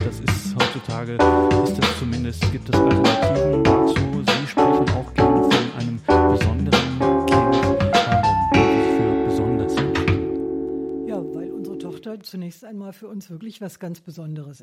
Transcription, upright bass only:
Already playing: A1
1.20 E2
1.51 E2
2.43 A1
3.34 C#2
3.65 D2
4.75 C#2
4.87 B1
6.10 E2
6.41 E2
7.32 A1
8.24 C2
8.54 D2

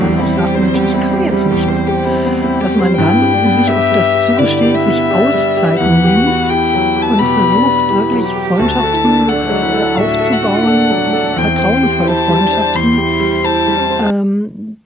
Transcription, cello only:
0.02 G3
2.98 E4
3.33 D4
3.69 G4
4.39 E4
5.11 D4
5.81 E4
6.16 F#4
6.51 E4
7.20 G4
7.53 D4
7.88 E4
8.24 G4
8.59 F#4
8.93 E4
9.27 D4
9.61 E4
9.96 F#4
10.67 D4
11.37 C4
12.06 E4
12.40 D4
12.76 E4
13.44 E4
13.80 C4

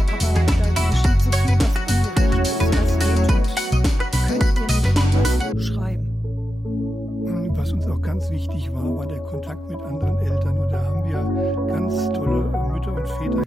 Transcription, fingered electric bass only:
0.21 E1
0.36 E2
0.77 E1
0.92 B1
1.05 F#1
1.48 F#1
1.89 F#1
2.17 muted fingered electric bass stroke
2.33 E1
2.61 E1
3.72 B1
4.13 B1
4.69 B1
4.84 F#1
5.25 B1
5.53 A1
7.50 E1
10.02 F#1
12.26 B1

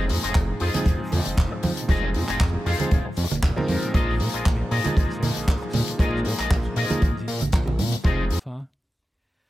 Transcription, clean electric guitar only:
0.23 F4 G#4 C5 D#5
0.49 muted clean electric guitar stroke
0.61 F4 G#4 C5 D#5
1.38 muted clean electric guitar stroke
1.52 muted clean electric guitar stroke
1.63 muted clean electric guitar stroke
1.89 F4 G#4 C5 D#5
2.28 F4 G#4 C5 D#5
2.54 muted clean electric guitar stroke
2.66 F4 G#4 C5 F5
3.43 muted clean electric guitar stroke
3.57 muted clean electric guitar stroke
3.68 muted clean electric guitar stroke
3.94 F4 G#4 A#4 D#5
4.33 F4 G#4 A#4 D#5
4.59 muted clean electric guitar stroke
4.71 F4 G#4 A#4 D#5
5.48 muted clean electric guitar stroke
5.62 muted clean electric guitar stroke
5.74 muted clean electric guitar stroke
5.99 F4 G#4 A#4 D#5
6.39 F4 G#4 A#4 D#5
6.65 muted clean electric guitar stroke
6.77 F4 G#4 A#4 D#5
7.53 muted clean electric guitar stroke
7.67 muted clean electric guitar stroke
7.79 muted clean electric guitar stroke
8.04 F4 G#4 C5 D#5

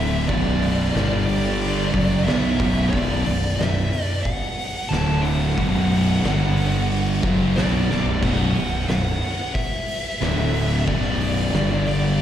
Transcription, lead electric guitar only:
Already playing: E5
0.28 D5
1.26 D5
2.24 E5
2.90 D5
3.56 E5
4.04 D5
4.23 F#5
4.89 A5
5.22 F#5
7.57 D5
8.24 F#5
8.89 F#5
9.54 E5
10.89 D5
11.88 D5

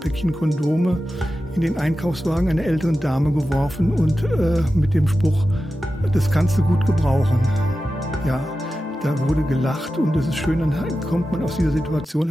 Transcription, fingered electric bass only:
0.92 C2
1.21 C2
3.23 C2
3.81 A1
4.38 D2
4.67 G1
5.53 C2
5.99 G1
7.85 C2
10.15 C2
10.44 C2

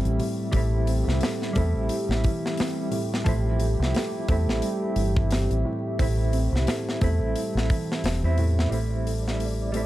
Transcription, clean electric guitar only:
Already playing: G3 C4 E4
0.52 G3 C4
0.57 E4
1.53 G3 C4
1.58 E4
3.24 F3 C4
3.29 E4
4.29 C4 E4
5.99 C4 E4
7.01 C4 E4
8.24 C4 E4
8.69 G3 C4
8.74 E4
9.72 G3 C4
9.77 E4

